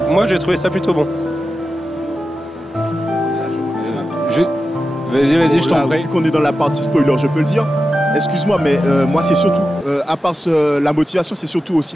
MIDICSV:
0, 0, Header, 1, 2, 480
1, 0, Start_track
1, 0, Key_signature, 0, "minor"
1, 0, Tempo, 723764
1, 340, Time_signature, 3, 2, 24, 8
1, 1300, Tempo, 775194
1, 1780, Tempo, 682594
1, 2740, Tempo, 645161
1, 3700, Tempo, 623701
1, 5140, Tempo, 650054
1, 6100, Tempo, 620476
1, 7065, End_track
2, 0, Start_track
2, 0, Title_t, "Harp"
2, 0, Program_c, 0, 46
2, 0, Note_on_c, 0, 38, 50
2, 0, Note_on_c, 0, 65, 44
2, 0, Note_on_c, 0, 74, 65
2, 0, Note_on_c, 0, 81, 83
2, 99, Note_on_c, 0, 64, 36
2, 214, Note_off_c, 0, 65, 0
2, 222, Note_on_c, 0, 65, 40
2, 304, Note_off_c, 0, 64, 0
2, 342, Note_on_c, 0, 40, 47
2, 345, Note_on_c, 0, 72, 64
2, 358, Note_off_c, 0, 38, 0
2, 359, Note_off_c, 0, 74, 0
2, 362, Note_off_c, 0, 65, 0
2, 365, Note_off_c, 0, 81, 0
2, 466, Note_on_c, 0, 64, 38
2, 583, Note_on_c, 0, 62, 32
2, 699, Note_off_c, 0, 64, 0
2, 707, Note_on_c, 0, 64, 37
2, 788, Note_off_c, 0, 62, 0
2, 828, Note_on_c, 0, 59, 40
2, 831, Note_on_c, 0, 71, 49
2, 942, Note_on_c, 0, 57, 37
2, 1046, Note_off_c, 0, 64, 0
2, 1054, Note_on_c, 0, 64, 42
2, 1142, Note_off_c, 0, 57, 0
2, 1156, Note_off_c, 0, 72, 0
2, 1174, Note_on_c, 0, 62, 36
2, 1293, Note_off_c, 0, 64, 0
2, 1301, Note_on_c, 0, 64, 39
2, 1381, Note_off_c, 0, 62, 0
2, 1423, Note_on_c, 0, 68, 41
2, 1541, Note_off_c, 0, 64, 0
2, 1548, Note_on_c, 0, 64, 40
2, 1659, Note_off_c, 0, 59, 0
2, 1666, Note_on_c, 0, 59, 34
2, 1783, Note_on_c, 0, 45, 54
2, 1784, Note_off_c, 0, 64, 0
2, 1787, Note_on_c, 0, 76, 63
2, 1793, Note_on_c, 0, 64, 45
2, 1799, Note_off_c, 0, 59, 0
2, 1801, Note_off_c, 0, 40, 0
2, 1802, Note_off_c, 0, 68, 0
2, 1802, Note_off_c, 0, 71, 0
2, 1902, Note_on_c, 0, 52, 39
2, 2015, Note_on_c, 0, 57, 40
2, 2018, Note_on_c, 0, 79, 63
2, 2024, Note_on_c, 0, 67, 48
2, 2131, Note_on_c, 0, 60, 42
2, 2238, Note_off_c, 0, 64, 0
2, 2247, Note_on_c, 0, 64, 47
2, 2357, Note_off_c, 0, 60, 0
2, 2366, Note_on_c, 0, 60, 43
2, 2480, Note_off_c, 0, 57, 0
2, 2486, Note_on_c, 0, 81, 53
2, 2489, Note_on_c, 0, 57, 45
2, 2499, Note_on_c, 0, 69, 47
2, 2609, Note_off_c, 0, 52, 0
2, 2617, Note_on_c, 0, 52, 41
2, 2737, Note_off_c, 0, 60, 0
2, 2740, Note_on_c, 0, 86, 75
2, 2745, Note_on_c, 0, 60, 50
2, 2750, Note_on_c, 0, 74, 58
2, 2840, Note_off_c, 0, 79, 0
2, 2862, Note_off_c, 0, 64, 0
2, 2871, Note_on_c, 0, 64, 47
2, 2977, Note_off_c, 0, 60, 0
2, 2986, Note_on_c, 0, 60, 44
2, 3090, Note_off_c, 0, 57, 0
2, 3099, Note_on_c, 0, 57, 40
2, 3217, Note_on_c, 0, 48, 51
2, 3221, Note_on_c, 0, 84, 58
2, 3229, Note_on_c, 0, 72, 45
2, 3238, Note_off_c, 0, 52, 0
2, 3242, Note_off_c, 0, 45, 0
2, 3243, Note_off_c, 0, 67, 0
2, 3245, Note_off_c, 0, 74, 0
2, 3338, Note_off_c, 0, 60, 0
2, 3347, Note_on_c, 0, 60, 43
2, 3461, Note_off_c, 0, 57, 0
2, 3470, Note_on_c, 0, 57, 43
2, 3556, Note_off_c, 0, 86, 0
2, 3576, Note_off_c, 0, 64, 0
2, 3585, Note_on_c, 0, 64, 47
2, 3700, Note_off_c, 0, 81, 0
2, 3702, Note_off_c, 0, 57, 0
2, 3709, Note_on_c, 0, 57, 52
2, 3710, Note_off_c, 0, 69, 0
2, 3712, Note_on_c, 0, 81, 77
2, 3720, Note_on_c, 0, 69, 62
2, 3826, Note_off_c, 0, 64, 0
2, 3836, Note_on_c, 0, 64, 45
2, 3940, Note_off_c, 0, 57, 0
2, 3949, Note_on_c, 0, 57, 46
2, 4059, Note_off_c, 0, 60, 0
2, 4068, Note_on_c, 0, 60, 42
2, 4178, Note_off_c, 0, 64, 0
2, 4187, Note_on_c, 0, 64, 50
2, 4301, Note_off_c, 0, 57, 0
2, 4310, Note_on_c, 0, 57, 52
2, 4424, Note_off_c, 0, 64, 0
2, 4433, Note_on_c, 0, 64, 51
2, 4544, Note_off_c, 0, 57, 0
2, 4553, Note_on_c, 0, 57, 46
2, 4665, Note_off_c, 0, 76, 0
2, 4665, Note_off_c, 0, 81, 0
2, 4674, Note_on_c, 0, 81, 68
2, 4675, Note_off_c, 0, 69, 0
2, 4679, Note_on_c, 0, 50, 55
2, 4684, Note_off_c, 0, 48, 0
2, 4684, Note_off_c, 0, 84, 0
2, 4685, Note_on_c, 0, 69, 55
2, 4687, Note_off_c, 0, 60, 0
2, 4689, Note_off_c, 0, 64, 0
2, 4690, Note_off_c, 0, 72, 0
2, 4778, Note_off_c, 0, 57, 0
2, 4788, Note_on_c, 0, 57, 44
2, 4912, Note_on_c, 0, 62, 52
2, 4913, Note_on_c, 0, 84, 76
2, 4921, Note_on_c, 0, 72, 59
2, 5030, Note_on_c, 0, 65, 48
2, 5145, Note_off_c, 0, 62, 0
2, 5154, Note_on_c, 0, 62, 54
2, 5257, Note_off_c, 0, 57, 0
2, 5266, Note_on_c, 0, 57, 49
2, 5377, Note_off_c, 0, 62, 0
2, 5384, Note_on_c, 0, 62, 51
2, 5388, Note_on_c, 0, 86, 72
2, 5391, Note_on_c, 0, 74, 53
2, 5502, Note_off_c, 0, 57, 0
2, 5511, Note_on_c, 0, 57, 52
2, 5625, Note_off_c, 0, 62, 0
2, 5629, Note_on_c, 0, 91, 102
2, 5634, Note_on_c, 0, 62, 48
2, 5640, Note_on_c, 0, 79, 70
2, 5729, Note_off_c, 0, 84, 0
2, 5745, Note_off_c, 0, 57, 0
2, 5754, Note_on_c, 0, 57, 54
2, 5854, Note_off_c, 0, 65, 0
2, 5863, Note_on_c, 0, 65, 49
2, 5976, Note_off_c, 0, 62, 0
2, 5985, Note_on_c, 0, 62, 53
2, 6103, Note_on_c, 0, 41, 58
2, 6106, Note_on_c, 0, 89, 76
2, 6117, Note_on_c, 0, 77, 58
2, 6126, Note_off_c, 0, 50, 0
2, 6126, Note_off_c, 0, 79, 0
2, 6129, Note_off_c, 0, 72, 0
2, 6218, Note_on_c, 0, 53, 50
2, 6331, Note_off_c, 0, 57, 0
2, 6341, Note_on_c, 0, 57, 54
2, 6437, Note_off_c, 0, 91, 0
2, 6450, Note_off_c, 0, 62, 0
2, 6459, Note_on_c, 0, 62, 56
2, 6563, Note_off_c, 0, 86, 0
2, 6565, Note_off_c, 0, 65, 0
2, 6573, Note_on_c, 0, 65, 62
2, 6574, Note_off_c, 0, 74, 0
2, 6574, Note_on_c, 0, 86, 96
2, 6583, Note_on_c, 0, 74, 72
2, 6679, Note_off_c, 0, 69, 0
2, 6689, Note_on_c, 0, 69, 55
2, 6804, Note_off_c, 0, 65, 0
2, 6813, Note_on_c, 0, 65, 60
2, 6923, Note_off_c, 0, 62, 0
2, 6932, Note_on_c, 0, 62, 60
2, 7056, Note_off_c, 0, 69, 0
2, 7065, Note_off_c, 0, 41, 0
2, 7065, Note_off_c, 0, 53, 0
2, 7065, Note_off_c, 0, 57, 0
2, 7065, Note_off_c, 0, 62, 0
2, 7065, Note_off_c, 0, 65, 0
2, 7065, Note_off_c, 0, 74, 0
2, 7065, Note_off_c, 0, 77, 0
2, 7065, Note_off_c, 0, 81, 0
2, 7065, Note_off_c, 0, 86, 0
2, 7065, Note_off_c, 0, 89, 0
2, 7065, End_track
0, 0, End_of_file